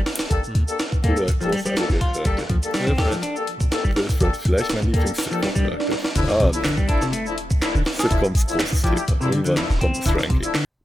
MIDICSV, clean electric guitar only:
0, 0, Header, 1, 2, 480
1, 0, Start_track
1, 0, Key_signature, -1, "minor"
1, 0, Tempo, 487805
1, 299, Time_signature, 4, 2, 24, 8
1, 10480, End_track
2, 0, Start_track
2, 0, Title_t, "Clean electric guitar"
2, 0, Program_c, 0, 27
2, 1022, Note_on_c, 0, 58, 78
2, 1142, Note_off_c, 0, 58, 0
2, 1384, Note_on_c, 0, 53, 75
2, 1477, Note_off_c, 0, 53, 0
2, 1499, Note_on_c, 0, 55, 102
2, 1562, Note_off_c, 0, 55, 0
2, 1630, Note_on_c, 0, 55, 93
2, 1735, Note_off_c, 0, 55, 0
2, 1978, Note_on_c, 0, 65, 73
2, 2207, Note_off_c, 0, 65, 0
2, 2220, Note_on_c, 0, 55, 77
2, 2341, Note_off_c, 0, 55, 0
2, 2457, Note_on_c, 0, 53, 73
2, 2521, Note_off_c, 0, 53, 0
2, 2697, Note_on_c, 0, 55, 105
2, 2803, Note_off_c, 0, 55, 0
2, 2822, Note_on_c, 0, 60, 74
2, 2917, Note_off_c, 0, 60, 0
2, 2932, Note_on_c, 0, 67, 76
2, 3041, Note_off_c, 0, 67, 0
2, 3065, Note_on_c, 0, 53, 76
2, 3167, Note_off_c, 0, 53, 0
2, 3173, Note_on_c, 0, 62, 79
2, 3298, Note_off_c, 0, 62, 0
2, 3782, Note_on_c, 0, 55, 76
2, 3840, Note_off_c, 0, 55, 0
2, 4856, Note_on_c, 0, 58, 75
2, 4979, Note_off_c, 0, 58, 0
2, 5225, Note_on_c, 0, 53, 74
2, 5318, Note_off_c, 0, 53, 0
2, 5337, Note_on_c, 0, 55, 97
2, 5401, Note_off_c, 0, 55, 0
2, 5465, Note_on_c, 0, 55, 98
2, 5573, Note_off_c, 0, 55, 0
2, 6056, Note_on_c, 0, 50, 80
2, 6179, Note_off_c, 0, 50, 0
2, 6298, Note_on_c, 0, 48, 77
2, 6362, Note_off_c, 0, 48, 0
2, 6537, Note_on_c, 0, 50, 108
2, 6643, Note_off_c, 0, 50, 0
2, 6663, Note_on_c, 0, 55, 73
2, 6757, Note_off_c, 0, 55, 0
2, 6774, Note_on_c, 0, 62, 79
2, 6882, Note_off_c, 0, 62, 0
2, 6899, Note_on_c, 0, 48, 78
2, 7004, Note_off_c, 0, 48, 0
2, 7010, Note_on_c, 0, 57, 80
2, 7136, Note_off_c, 0, 57, 0
2, 7621, Note_on_c, 0, 50, 76
2, 7680, Note_off_c, 0, 50, 0
2, 8694, Note_on_c, 0, 53, 76
2, 8818, Note_off_c, 0, 53, 0
2, 9060, Note_on_c, 0, 48, 73
2, 9156, Note_off_c, 0, 48, 0
2, 9169, Note_on_c, 0, 50, 105
2, 9237, Note_off_c, 0, 50, 0
2, 9297, Note_on_c, 0, 50, 98
2, 9409, Note_off_c, 0, 50, 0
2, 9651, Note_on_c, 0, 60, 75
2, 9884, Note_off_c, 0, 60, 0
2, 9896, Note_on_c, 0, 50, 77
2, 10019, Note_off_c, 0, 50, 0
2, 10135, Note_on_c, 0, 48, 76
2, 10200, Note_off_c, 0, 48, 0
2, 10373, Note_on_c, 0, 50, 104
2, 10480, Note_off_c, 0, 50, 0
2, 10480, End_track
0, 0, End_of_file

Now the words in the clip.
Mhm. Guter, großartiger Charakter. Wilfred. Wilfred, vielleicht mein Lieblings-Sitcom-Charakter. Ah, ne. Sitcoms großes Thema. Irgendwann kommt das Ranking.